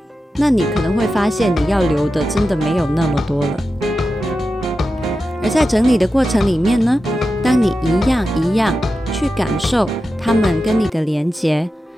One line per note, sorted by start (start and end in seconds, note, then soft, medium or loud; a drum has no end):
0.35 0.56 A#1 loud
0.35 closed hi-hat medium
0.59 0.74 G#1 medium
0.59 0.69 F3 medium
0.59 0.98 G#3 loud
0.59 0.69 A#3 medium
0.59 0.70 C#4 medium
0.59 0.70 F4 medium
0.59 0.98 G#4 loud
0.59 closed hi-hat medium
0.76 1.11 A#1 medium
0.76 kick loud
0.76 cross-stick loud
0.76 closed hi-hat medium
0.99 1.09 F3 medium
0.99 1.41 F#3 medium
0.99 1.10 A#3 medium
0.99 1.10 C#4 medium
0.99 1.10 F4 medium
0.99 1.41 F#4 loud
0.99 closed hi-hat medium
1.16 1.36 C#2 medium
1.16 muted hollow-body jazz guitar stroke soft
1.16 closed hi-hat medium
1.39 1.54 C2 medium
1.39 1.50 F3 medium
1.39 1.57 F3 medium
1.39 1.50 A#3 medium
1.39 1.50 C#4 medium
1.39 1.57 F4 medium
1.39 1.51 F4 medium
1.39 closed hi-hat medium
1.57 1.91 A#1 medium
1.57 1.79 D#3 medium
1.57 1.79 D#4 medium
1.57 kick loud
1.57 cross-stick loud
1.57 closed hi-hat medium
1.80 1.97 C#3 medium
1.80 1.90 F3 medium
1.80 1.90 A#3 medium
1.80 1.97 C#4 medium
1.80 1.91 C#4 medium
1.80 1.91 F4 medium
1.80 closed hi-hat medium
1.97 2.17 C2 loud
1.97 2.38 D3 medium
1.97 2.38 D4 medium
1.97 closed hi-hat medium
2.19 2.35 A1 medium
2.19 2.30 G3 medium
2.19 2.30 A#3 medium
2.19 2.31 E4 medium
2.19 2.31 G4 medium
2.19 closed hi-hat medium
2.37 2.72 G1 medium
2.37 2.61 E3 medium
2.37 2.61 E4 medium
2.37 muted hollow-body jazz guitar stroke soft
2.37 kick loud
2.37 cross-stick loud
2.37 closed hi-hat medium
2.60 2.70 G3 medium
2.60 3.19 G3 medium
2.60 2.71 A#3 medium
2.60 2.71 E4 medium
2.60 3.19 G4 medium
2.60 2.71 G4 medium
2.60 closed hi-hat medium
2.77 3.12 A#1 loud
2.77 muted hollow-body jazz guitar stroke soft
2.77 closed hi-hat medium
3.01 3.11 G3 medium
3.01 3.11 A#3 medium
3.01 3.11 E4 medium
3.01 3.12 G4 medium
3.01 closed hi-hat medium
3.17 3.52 G1 medium
3.17 kick loud
3.17 cross-stick loud
3.17 closed hi-hat medium
3.41 3.51 G3 medium
3.41 3.51 A#3 medium
3.41 3.52 E4 medium
3.41 3.52 G4 medium
3.41 closed hi-hat medium
3.58 3.78 F1 loud
3.58 closed hi-hat medium
3.81 3.96 G#1 medium
3.81 3.91 F3 medium
3.81 3.92 G#3 medium
3.81 4.20 G#3 medium
3.81 3.92 C4 medium
3.81 3.92 F4 medium
3.81 4.20 G#4 loud
3.81 closed hi-hat medium
3.98 4.33 C2 medium
3.98 muted hollow-body jazz guitar stroke soft
3.98 kick loud
3.98 cross-stick loud
3.98 closed hi-hat medium
4.21 4.32 F3 medium
4.21 4.59 F#3 medium
4.21 4.32 G#3 medium
4.21 4.32 C4 medium
4.21 4.33 F4 medium
4.21 4.59 F#4 loud
4.21 closed hi-hat medium
4.38 4.74 G#1 medium
4.38 muted hollow-body jazz guitar stroke soft
4.38 closed hi-hat medium
4.62 4.72 F3 medium
4.62 4.78 F3 medium
4.62 4.72 G#3 medium
4.62 4.73 C4 medium
4.62 4.78 F4 medium
4.62 4.73 F4 medium
4.62 closed hi-hat medium
4.79 5.14 C#2 medium
4.79 5.20 D#3 medium
4.79 5.20 D#4 medium
4.79 kick loud
4.79 cross-stick loud
4.79 closed hi-hat medium
5.02 5.12 F3 medium
5.02 5.13 G#3 medium
5.02 5.13 C4 loud
5.02 5.13 F4 loud
5.02 closed hi-hat medium
5.19 5.40 D#2 medium
5.19 6.01 F3 medium
5.19 6.01 F4 medium
5.19 closed hi-hat medium
5.43 5.57 C#2 medium
5.43 5.53 F#3 medium
5.43 5.53 A#3 medium
5.43 5.54 D#4 medium
5.43 5.54 F#4 medium
5.43 closed hi-hat medium
5.60 5.95 C2 medium
5.60 kick loud
5.60 cross-stick loud
5.60 closed hi-hat medium
5.83 5.93 F#3 medium
5.83 5.94 A#3 medium
5.83 5.94 D#4 medium
5.83 5.94 F#4 medium
5.83 closed hi-hat medium
6.00 6.35 A#1 loud
6.00 muted hollow-body jazz guitar stroke soft
6.00 closed hi-hat medium
6.24 6.34 F#3 medium
6.24 6.34 A#3 medium
6.24 6.34 D#4 medium
6.24 6.34 F#4 medium
6.24 cross-stick medium
6.24 closed hi-hat medium
6.41 6.75 G#1 medium
6.41 kick loud
6.41 cross-stick loud
6.41 closed hi-hat medium
6.64 6.74 F#3 medium
6.64 6.75 A#3 medium
6.64 6.75 D#4 medium
6.64 6.75 F#4 medium
6.64 closed hi-hat medium
6.80 7.01 A#1 loud
6.80 closed hi-hat medium
7.04 7.19 C#2 loud
7.04 7.15 F3 medium
7.04 7.43 G#3 loud
7.04 7.15 A#3 medium
7.04 7.15 C#4 medium
7.04 7.16 F4 medium
7.04 7.43 G#4 loud
7.04 closed hi-hat medium
7.21 7.56 C2 medium
7.21 kick loud
7.21 cross-stick loud
7.21 closed hi-hat medium
7.45 7.55 F3 medium
7.45 7.86 F#3 loud
7.45 7.55 A#3 medium
7.45 7.55 C#4 medium
7.45 7.56 F4 medium
7.45 7.86 F#4 loud
7.45 closed hi-hat medium
7.62 7.96 A#1 medium
7.62 muted hollow-body jazz guitar stroke soft
7.62 closed hi-hat medium
7.85 7.95 F3 medium
7.85 8.03 F3 medium
7.85 7.96 A#3 medium
7.85 7.96 C#4 medium
7.85 8.03 F4 medium
7.85 7.96 F4 medium
7.85 closed hi-hat medium
8.02 8.37 A#1 medium
8.02 8.26 D#3 medium
8.02 8.26 D#4 medium
8.02 kick loud
8.02 cross-stick loud
8.02 closed hi-hat medium
8.25 8.42 C#3 medium
8.25 8.35 F3 medium
8.25 8.36 A#3 medium
8.25 8.42 C#4 medium
8.25 8.36 C#4 medium
8.25 8.36 F4 medium
8.25 closed hi-hat medium
8.42 8.62 C2 loud
8.42 8.83 D3 medium
8.42 8.83 D4 medium
8.42 closed hi-hat medium
8.66 8.80 A1 medium
8.66 8.76 G3 medium
8.66 8.76 A#3 medium
8.66 8.77 E4 medium
8.66 8.77 G4 medium
8.66 closed hi-hat medium
8.83 9.17 A#1 medium
8.83 9.07 E3 medium
8.83 9.07 E4 medium
8.83 muted hollow-body jazz guitar stroke soft
8.83 kick loud
8.83 cross-stick loud
8.83 closed hi-hat medium
9.06 9.16 G3 medium
9.06 9.64 G3 medium
9.06 9.17 A#3 medium
9.06 9.17 E4 medium
9.06 9.64 G4 medium
9.06 9.18 G4 medium
9.06 closed hi-hat medium
9.23 9.58 G1 loud
9.23 muted hollow-body jazz guitar stroke soft
9.23 closed hi-hat medium
9.47 9.57 G3 medium
9.47 9.57 A#3 medium
9.47 9.57 E4 medium
9.47 9.58 G4 medium
9.47 closed hi-hat medium
9.64 9.98 G1 medium
9.64 kick loud
9.64 cross-stick loud
9.64 closed hi-hat medium
9.87 9.97 G3 medium
9.87 9.97 A#3 medium
9.87 9.98 E4 medium
9.87 9.98 G4 medium
9.87 closed hi-hat medium
10.04 10.24 F1 loud
10.04 closed hi-hat medium
10.27 10.42 F#1 medium
10.27 10.37 F3 medium
10.27 10.38 G#3 medium
10.27 10.66 G#3 loud
10.27 10.38 C4 medium
10.27 10.38 F4 medium
10.27 10.66 G#4 loud
10.27 closed hi-hat medium
10.44 10.79 G#1 medium
10.44 kick loud
10.44 cross-stick loud
10.44 closed hi-hat medium
10.67 10.78 F3 medium
10.67 10.90 F#3 medium
10.67 10.78 G#3 medium
10.67 10.78 C4 medium
10.67 10.79 F4 medium
10.67 10.90 F#4 loud
10.67 closed hi-hat medium
10.84 10.90 F1 loud
10.84 muted hollow-body jazz guitar stroke soft
10.84 closed hi-hat medium